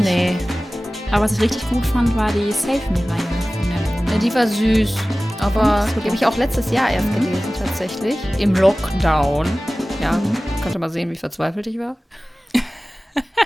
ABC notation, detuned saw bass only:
X:1
M:4/4
L:1/16
Q:"Swing 16ths" 1/4=134
K:Am
V:1 name="Detuned saw bass" clef=bass
G,, G,, z A,,, E,, z4 G,,, z A,, E,, z A,,, A,,, | A,,,3 A,,, E,, z3 G,,, G,,, z A,, z A,,,2 A,, | G,, G,, z A,,, E,, z4 G,,, A,, G,,3 A,, z | A,,,3 A,,, E,, z3 G,,, G,,, z A,, z A,,,2 A,, |
G,, G,, z A,,, E,, z4 G,,, z A,, E,, z A,,, A,,, | A,,,3 A,,, E,, z3 G,,, G,,, z A,, z A,,,2 A,, |]